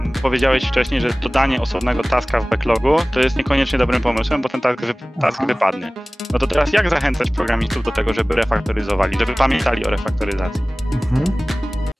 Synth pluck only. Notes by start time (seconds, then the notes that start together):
0.05 G#3
0.29 D#3
0.53 G#3
0.76 G#3
1.00 D#4
1.23 G#3
1.47 D#3
1.71 G#3
1.94 G#3
2.18 D#4
2.42 G#3
2.65 D#3
2.89 G#3
3.13 G#3
3.36 D#4
3.60 G#3
3.83 D#3
4.07 G#3
4.30 G#3
4.54 D#4
4.78 G#3
5.01 D#3
5.25 G#3
5.49 G#3
5.72 B3
5.83 A#3
5.96 G#3
6.20 G#3
6.43 G#3
6.67 D#4
6.90 G#3
7.14 D#3
7.38 G#3
7.61 G#3
7.85 D#4
8.08 G#3
8.32 D#3
8.56 G#3
8.79 G#3
9.03 D#4
9.27 G#3
9.50 D#3
9.74 G#3
9.97 G#3
10.21 D#4
10.45 G#3
10.68 D#3
10.92 G#3
11.16 G#3
11.39 D#4
11.63 G#3
11.87 D#3